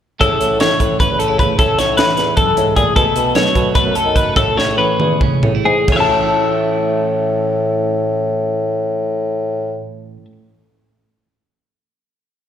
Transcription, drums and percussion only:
0.21 kick, closed hi-hat
0.41 closed hi-hat
0.60 snare, closed hi-hat
0.80 kick, closed hi-hat
1.00 kick, closed hi-hat
1.20 closed hi-hat
1.39 kick, closed hi-hat
1.59 kick, closed hi-hat
1.79 snare, closed hi-hat
1.98 snare, closed hi-hat
2.17 snare, closed hi-hat
2.37 kick, closed hi-hat
2.57 closed hi-hat
2.76 kick, closed hi-hat
2.96 kick, closed hi-hat
3.16 closed hi-hat
3.35 snare, closed hi-hat
3.55 kick, closed hi-hat
3.75 kick, closed hi-hat
3.95 closed hi-hat
4.16 kick, closed hi-hat
4.36 kick, closed hi-hat
4.59 snare
5.00 high tom
5.21 kick, mid tom
5.43 mid tom
5.88 kick, crash

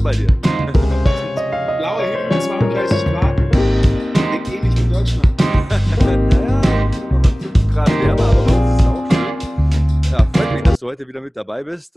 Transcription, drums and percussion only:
0.12 closed hi-hat, tambourine
0.29 kick
0.43 snare, closed hi-hat, tambourine, high conga
0.59 high conga
0.74 kick, open hi-hat, tambourine
0.89 tambourine
1.06 kick, crash
2.31 snare
2.61 high tom
2.91 mid tom
3.06 mid tom
3.22 floor tom
3.38 floor tom
3.53 kick, crash, tambourine, muted conga
3.83 kick, closed hi-hat, tambourine, muted conga
4.00 tambourine
4.15 snare, closed hi-hat, tambourine, high conga
4.45 closed hi-hat, tambourine, muted conga
4.63 tambourine
4.76 closed hi-hat, muted conga
4.94 tambourine
5.08 closed hi-hat, tambourine
5.24 kick, tambourine
5.39 snare, closed hi-hat, tambourine, high conga
5.54 kick, high conga
5.70 open hi-hat, tambourine
5.86 snare, tambourine
6.00 kick, closed hi-hat, tambourine, muted conga
6.31 kick, closed hi-hat, tambourine, muted conga
6.48 tambourine
6.63 snare, closed hi-hat, tambourine, high conga
6.93 closed hi-hat, tambourine, muted conga
7.24 kick, closed hi-hat, muted conga
7.41 snare, tambourine
7.55 kick, closed hi-hat, tambourine, low conga
7.72 tambourine
7.86 snare, closed hi-hat, tambourine, high conga
8.02 high conga
8.18 open hi-hat, tambourine
8.32 kick
8.48 kick, closed hi-hat, tambourine, muted conga
8.79 kick, closed hi-hat, tambourine, muted conga
8.96 tambourine
9.10 snare, closed hi-hat, tambourine, high conga
9.40 closed hi-hat, tambourine
9.72 closed hi-hat, muted conga
9.89 tambourine
10.03 closed hi-hat, tambourine
10.19 kick, tambourine
10.34 snare, closed hi-hat, tambourine, high conga
10.50 high conga
10.65 kick, open hi-hat, tambourine

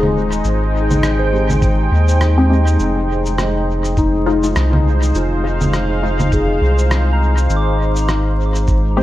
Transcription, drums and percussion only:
0.03 low conga
0.32 cabasa
0.44 cabasa
0.91 low conga, cabasa
1.03 cross-stick, cabasa
1.50 low conga, cabasa
1.62 kick, cabasa
2.08 cabasa
2.21 cross-stick, cabasa
2.67 cabasa
2.80 cabasa
3.26 cabasa
3.38 cross-stick, cabasa
3.85 cabasa
3.97 kick, cabasa
4.43 cabasa
4.56 cross-stick, cabasa
4.73 low conga
5.03 cabasa
5.15 cabasa
5.61 low conga, cabasa
5.73 cross-stick, cabasa
6.20 low conga, cabasa
6.32 kick, cabasa
6.79 cabasa
6.91 cross-stick, cabasa
7.37 cabasa
7.50 cabasa
7.96 cabasa
8.09 cross-stick, cabasa
8.55 cabasa
8.67 kick, cabasa

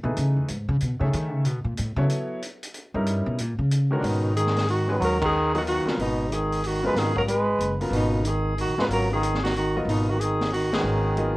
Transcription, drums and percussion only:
0.17 closed hi-hat
0.48 closed hi-hat
0.80 closed hi-hat
1.13 closed hi-hat
1.45 closed hi-hat
1.77 closed hi-hat
2.10 closed hi-hat
2.42 closed hi-hat
2.63 closed hi-hat
2.74 closed hi-hat
3.06 closed hi-hat
3.38 closed hi-hat
3.71 closed hi-hat
4.04 open hi-hat
4.37 closed hi-hat
4.47 snare
4.56 snare, open hi-hat
4.68 open hi-hat
5.02 open hi-hat
5.22 kick, ride
5.55 open hi-hat
5.67 open hi-hat
5.87 snare
5.99 open hi-hat
6.32 closed hi-hat
6.52 open hi-hat
6.64 open hi-hat
6.96 snare, open hi-hat
7.16 kick
7.28 closed hi-hat
7.60 closed hi-hat
7.81 open hi-hat
7.93 open hi-hat
8.25 closed hi-hat
8.58 open hi-hat
8.79 snare
8.90 open hi-hat
9.23 closed hi-hat
9.34 snare
9.45 snare, open hi-hat
9.56 open hi-hat
9.89 open hi-hat
10.21 closed hi-hat
10.41 snare, open hi-hat
10.54 open hi-hat
10.73 snare, ride
11.17 closed hi-hat

